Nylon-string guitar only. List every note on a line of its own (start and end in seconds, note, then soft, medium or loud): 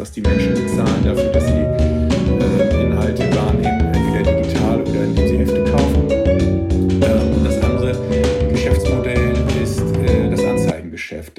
0.25 0.56 B4 medium
0.57 1.17 B4 medium
1.17 1.34 C#5 medium
1.34 2.10 D#5 medium
2.11 2.16 C#5 medium
2.27 2.59 B4 medium
2.59 2.73 C#5 medium
2.73 3.20 D5 medium
3.21 3.65 E5 medium
3.65 3.96 F#5 loud
3.96 4.27 A#4 loud
4.26 4.83 C#5 medium
5.17 5.26 B4 medium
5.48 6.10 B4 medium
6.10 6.27 C#5 loud
6.27 7.01 D5 loud
7.02 7.18 C#5 medium
7.18 7.49 B4 medium
7.49 7.62 C#5 medium
7.63 8.07 D5 medium
8.11 8.55 B4 medium
8.56 8.85 B4 medium
8.86 9.14 D5 loud
9.16 9.73 D5 medium
10.07 10.15 B4 medium
10.38 10.72 B4 medium